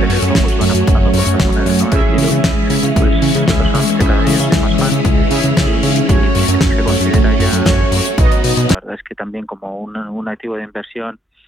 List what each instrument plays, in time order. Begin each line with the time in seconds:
Already playing: string machine F#3 A3 C#4, analog polysynth A3 C#4 F#4 C#5
0.09 analog synth bass F#2, open hi-hat
0.22 analog synth bass F#2, closed hi-hat
0.35 analog synth bass F#1, kick, snare, closed hi-hat
0.48 closed hi-hat
0.61 analog synth bass F#2, open hi-hat
0.74 analog synth bass F#2, closed hi-hat
0.87 analog synth bass F#1, kick, closed hi-hat
1.13 analog synth bass F#2, analog polysynth A3 C#4 F#4 C#5, open hi-hat
1.27 analog synth bass F#2, closed hi-hat
1.40 analog synth bass F#1, kick, snare, closed hi-hat
1.53 closed hi-hat
1.66 analog synth bass F#2, open hi-hat
1.79 closed hi-hat
1.92 analog synth bass C#2, string machine E3 G#3 C#4, analog polysynth C#4 E4 G#4 E5, kick, closed hi-hat
2.18 analog synth bass C#3, open hi-hat
2.31 analog synth bass C#3, closed hi-hat
2.44 analog synth bass C#2, kick, snare, closed hi-hat
2.70 analog synth bass C#3, open hi-hat
2.83 analog synth bass C#3, closed hi-hat
2.96 analog synth bass C#2, kick, closed hi-hat
3.22 analog synth bass C#3, open hi-hat
3.35 analog synth bass C#3, closed hi-hat
3.48 analog synth bass C#2, analog polysynth C#4 E4 G#4 E5, kick, snare, closed hi-hat
3.74 analog synth bass C#3, open hi-hat
3.88 closed hi-hat
4.00 analog synth bass C#2, analog polysynth C#4 E4 G#4 E5, kick, closed hi-hat
4.27 analog synth bass C#3, open hi-hat
4.40 analog synth bass C#3, closed hi-hat
4.52 analog synth bass C#2, kick, snare, closed hi-hat
4.78 analog synth bass C#3, open hi-hat
4.92 analog synth bass C#3, closed hi-hat
5.05 analog synth bass C#2, kick, closed hi-hat
5.31 analog synth bass C#3, analog polysynth C#4 E4 G#4 E5, open hi-hat
5.43 analog synth bass C#3, closed hi-hat
5.57 analog synth bass C#2, kick, snare, closed hi-hat
5.83 analog synth bass C#3, open hi-hat
5.96 closed hi-hat
6.09 analog synth bass F#1, string machine F#3 A3, analog polysynth A3 C#4 F#4 C#5, kick, closed hi-hat
6.35 analog synth bass F#2, open hi-hat
6.48 analog synth bass F#2, closed hi-hat
6.61 analog synth bass F#1, kick, snare, closed hi-hat
6.87 analog synth bass F#2, open hi-hat
7.01 analog synth bass F#2, closed hi-hat
7.13 analog synth bass F#1, kick, closed hi-hat
7.40 analog synth bass F#2, open hi-hat
7.53 analog synth bass F#2, closed hi-hat
7.66 analog synth bass F#1, analog polysynth A3 C#4 F#4 C#5, kick, snare, closed hi-hat
7.92 analog synth bass F#2, open hi-hat
8.05 closed hi-hat
8.18 analog synth bass B1, string machine B3 D#4, analog polysynth B3 D#4 F#4 D#5, kick, closed hi-hat
8.32 closed hi-hat
8.44 analog synth bass B2, open hi-hat
8.57 analog synth bass B2, closed hi-hat
8.69 analog synth bass B1, kick, snare, closed hi-hat